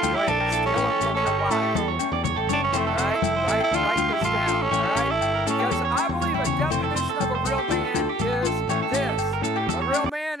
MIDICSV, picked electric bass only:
0, 0, Header, 1, 2, 480
1, 0, Start_track
1, 0, Tempo, 495868
1, 734, Time_signature, 4, 2, 24, 8
1, 9773, End_track
2, 0, Start_track
2, 0, Title_t, "Picked electric bass"
2, 0, Program_c, 0, 34
2, 31, Note_on_c, 0, 38, 85
2, 134, Note_off_c, 0, 38, 0
2, 267, Note_on_c, 0, 34, 84
2, 690, Note_off_c, 0, 34, 0
2, 739, Note_on_c, 0, 33, 97
2, 847, Note_off_c, 0, 33, 0
2, 978, Note_on_c, 0, 33, 90
2, 1190, Note_off_c, 0, 33, 0
2, 1220, Note_on_c, 0, 31, 90
2, 1432, Note_off_c, 0, 31, 0
2, 1455, Note_on_c, 0, 45, 81
2, 1669, Note_off_c, 0, 45, 0
2, 1694, Note_on_c, 0, 40, 81
2, 1908, Note_off_c, 0, 40, 0
2, 2050, Note_on_c, 0, 40, 102
2, 2267, Note_off_c, 0, 40, 0
2, 2288, Note_on_c, 0, 33, 80
2, 2387, Note_off_c, 0, 33, 0
2, 2393, Note_on_c, 0, 30, 92
2, 2617, Note_off_c, 0, 30, 0
2, 2635, Note_on_c, 0, 29, 100
2, 2857, Note_off_c, 0, 29, 0
2, 2881, Note_on_c, 0, 29, 89
2, 2996, Note_off_c, 0, 29, 0
2, 3117, Note_on_c, 0, 29, 96
2, 3339, Note_off_c, 0, 29, 0
2, 3353, Note_on_c, 0, 33, 97
2, 3472, Note_off_c, 0, 33, 0
2, 3594, Note_on_c, 0, 38, 79
2, 3712, Note_off_c, 0, 38, 0
2, 3831, Note_on_c, 0, 38, 89
2, 3951, Note_off_c, 0, 38, 0
2, 4076, Note_on_c, 0, 33, 89
2, 4513, Note_off_c, 0, 33, 0
2, 4563, Note_on_c, 0, 33, 105
2, 4677, Note_off_c, 0, 33, 0
2, 4795, Note_on_c, 0, 33, 84
2, 5018, Note_off_c, 0, 33, 0
2, 5044, Note_on_c, 0, 31, 86
2, 5262, Note_off_c, 0, 31, 0
2, 5291, Note_on_c, 0, 45, 80
2, 5507, Note_off_c, 0, 45, 0
2, 5530, Note_on_c, 0, 40, 83
2, 5746, Note_off_c, 0, 40, 0
2, 5897, Note_on_c, 0, 40, 97
2, 6112, Note_off_c, 0, 40, 0
2, 6136, Note_on_c, 0, 33, 79
2, 6241, Note_off_c, 0, 33, 0
2, 6247, Note_on_c, 0, 40, 84
2, 6465, Note_off_c, 0, 40, 0
2, 6487, Note_on_c, 0, 29, 95
2, 6705, Note_off_c, 0, 29, 0
2, 6718, Note_on_c, 0, 29, 84
2, 6835, Note_off_c, 0, 29, 0
2, 6974, Note_on_c, 0, 29, 85
2, 7189, Note_off_c, 0, 29, 0
2, 7210, Note_on_c, 0, 36, 99
2, 7322, Note_off_c, 0, 36, 0
2, 7452, Note_on_c, 0, 38, 87
2, 7563, Note_off_c, 0, 38, 0
2, 7692, Note_on_c, 0, 38, 81
2, 7803, Note_off_c, 0, 38, 0
2, 7933, Note_on_c, 0, 33, 88
2, 8364, Note_off_c, 0, 33, 0
2, 8399, Note_on_c, 0, 33, 100
2, 8516, Note_off_c, 0, 33, 0
2, 8638, Note_on_c, 0, 33, 92
2, 8861, Note_off_c, 0, 33, 0
2, 8884, Note_on_c, 0, 31, 85
2, 9104, Note_off_c, 0, 31, 0
2, 9121, Note_on_c, 0, 45, 83
2, 9343, Note_off_c, 0, 45, 0
2, 9359, Note_on_c, 0, 40, 82
2, 9582, Note_off_c, 0, 40, 0
2, 9721, Note_on_c, 0, 40, 104
2, 9773, Note_off_c, 0, 40, 0
2, 9773, End_track
0, 0, End_of_file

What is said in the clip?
Go ahead. Steal them from your wife. All right, write, write this down. All right, because I believe a definition of a real man is this a real man,